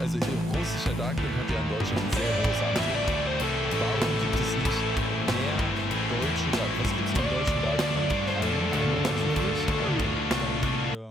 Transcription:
Already playing: picked electric bass A1, distorted electric guitar A2 E3
0.22 picked electric bass A1, distorted electric guitar A2 E3, snare, open hi-hat
0.54 picked electric bass A1, distorted electric guitar A2 E3 A3, kick
0.86 picked electric bass A1, distorted electric guitar A2 E3, kick, open hi-hat
1.02 snare
1.18 picked electric bass D2, distorted electric guitar A2 E3 A3, kick
1.49 picked electric bass D#2, distorted electric guitar D#3 A#3 D#4, kick
1.80 picked electric bass G1, distorted electric guitar G2 D3 G3, mid tom
1.96 snare
2.12 picked electric bass A1, distorted electric guitar A2 E3 A3 C4 E4, kick, crash
2.17 lead electric guitar D5
2.44 picked electric bass A1, distorted electric guitar A2 E3 A3 C4 E4, kick, crash
2.76 picked electric bass A1, distorted electric guitar A2 E3 A3 C4 E4, lead electric guitar E5, snare, crash
2.95 lead electric guitar D5
3.07 picked electric bass D2, distorted electric guitar A2 E3 A3 C4 E4, kick, crash
3.27 lead electric guitar C5
3.39 picked electric bass C2, distorted electric guitar A2 E3 A3 C4 E4, lead electric guitar A4, crash
3.71 picked electric bass A1, distorted electric guitar A2 E3 A3 C4 E4, lead electric guitar A4, crash
4.02 picked electric bass A1, distorted electric guitar A2 E3 A3 C4 E4, snare, crash
4.33 picked electric bass A1, distorted electric guitar A2 E3 A3 C4 E4, kick, crash
4.65 picked electric bass A1, distorted electric guitar A2 E3 A3 C4 E4, kick, crash
4.96 picked electric bass A1, distorted electric guitar A2 E3 A3 C4 E4, kick, crash
5.27 picked electric bass G1, distorted electric guitar A2 E3 A3 C4 E4, snare, crash
5.58 picked electric bass G1, distorted electric guitar A2 E3 A3 C4 E4, kick, crash
5.62 distorted electric guitar A2
5.75 snare
5.90 picked electric bass A1, distorted electric guitar A2 E3 A3 C4 E4, crash
6.20 picked electric bass E2, distorted electric guitar A2 E3 A3 C4 E4, crash
6.53 picked electric bass A1, distorted electric guitar A2 E3 A3 C4 E4, snare, crash
6.84 picked electric bass G2, distorted electric guitar A2 E3 A3 C4 E4, kick, crash
7.15 picked electric bass D2, distorted electric guitar D3 A3 D4 F4, lead electric guitar D5, kick, crash
7.47 picked electric bass D2, distorted electric guitar D3 A3 D4 F4, kick, crash
7.79 picked electric bass D2, distorted electric guitar D3 A3 D4 F4, lead electric guitar D5, snare, crash
7.96 lead electric guitar D5
8.10 picked electric bass G2, distorted electric guitar D3 A3 D4 F4, kick, crash
8.26 lead electric guitar C5, snare
8.42 picked electric bass F2, distorted electric guitar D3 A3 D4 F4, lead electric guitar A4, crash
8.73 picked electric bass D2, distorted electric guitar D3 A3 D4 F4, lead electric guitar A4, crash
9.05 picked electric bass D2, distorted electric guitar D3 A3 D4 F4, snare, crash
9.36 picked electric bass D2, distorted electric guitar D3 A3 D4, kick, crash
9.40 distorted electric guitar F4
9.68 picked electric bass D2, distorted electric guitar D3 A3 D4 F4, kick, crash
9.99 picked electric bass D2, distorted electric guitar D3 A3 D4 F4, kick, crash
10.30 picked electric bass C2, distorted electric guitar D3 A3 D4 F4, snare, crash
10.63 picked electric bass C2, distorted electric guitar D3 A3 D4 F4, kick, crash

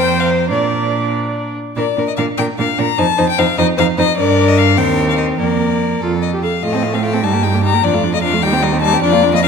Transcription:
Already playing: cello F2, violin C4 G5, viola C5
0.20 violin F5
0.30 violin C5
0.51 cello A#2, violin D4 A#4, viola D5
1.76 cello A#2, viola D4, violin A#4 D5
1.97 cello A#2, viola D4, violin A#4
2.08 violin D#5
2.17 cello A#2, viola D4, violin A#4 F5
2.37 cello A#2, viola D4, violin A#4 G5
2.58 cello A#2, viola D4, violin A#4 F5
2.78 cello A#2, viola D4, violin A#4 A#5
2.98 cello F2, viola D#4, violin C5 A5
3.18 cello F2, viola D#4, violin C5
3.29 violin G5
3.38 cello F2, viola D#4, violin C5 F5
3.58 cello F2, viola D#4, violin C5 D#5
3.77 cello F2, viola D#4, violin C5 F5
3.97 cello F2, viola D#4, violin C5 D#5
4.18 cello G2, viola D4, violin A#4 D5
4.48 violin D#5
4.58 violin F5
4.77 cello D#2, viola C4, violin A#4 G5
5.09 violin F5
5.17 violin D#5
5.39 cello F2, viola A#3, violin A#4 D5
6.01 cello F2, viola F4, violin A4
6.22 violin D#5
6.33 viola G4
6.43 viola A4, violin F5
6.63 cello A2, viola A3, violin F4 D#5
6.73 viola C4, violin A4
6.83 viola A3, violin F4
6.93 viola C4, violin A4 F5
7.03 viola A3, violin F4 G5
7.13 viola C4, violin A4
7.23 cello G2, viola G3, violin D#4 A5
7.33 viola A#3, violin G4
7.43 viola G3, violin D#4 G5
7.54 viola A#3, violin G4
7.64 viola G3, violin D#4 A#5
7.74 viola A#3, violin G4
7.84 cello F2, viola F3, violin D4 D5
7.94 viola A3, violin F4
8.04 viola F3, violin D4
8.14 viola A3, violin F4 D#5
8.23 viola F3, violin D4 F5
8.34 viola A3, violin F4
8.42 cello D#2, viola G3, violin D#4 G5
8.53 viola C4, violin G4
8.63 viola G3, violin D#4 D#5
8.73 viola C4, violin G4
8.82 viola G3, violin D#4 A5
8.93 viola C4, violin G4
9.02 cello F2, viola F3, violin D4 D5
9.13 viola A#3, violin F4
9.23 viola F3, violin D4
9.34 viola A#3, violin F4 D#5
9.43 viola F3, violin D4 F5

